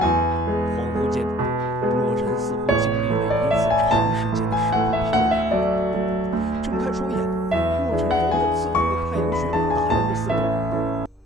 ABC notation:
X:1
M:3/4
L:1/8
Q:1/4=148
K:A
V:1 name="Grand piano"
g6- | g4- g z | c3 d e g | a3 g f e |
f e d4- | d6 | e3 f g2 | c'3 b a g |
a2 e4 |]
V:2 name="Grand piano"
E,,2 [G,B,G]2 [G,B,G]2 | B,,2 [G,B,G]2 [G,B,G]2 | A,,,2 [E,A,A]2 [E,A,A]2 | A,,,2 [E,A,A]2 [E,A,A]2 |
D,,2 [F,A,A]2 [F,A,A]2 | D,,2 [F,A,A]2 [F,A,A]2 | E,,2 [E,DG]2 [E,DG]2 | E,,2 [E,DG]2 [E,DG]2 |
A,,,2 [E,CA]2 [E,CA]2 |]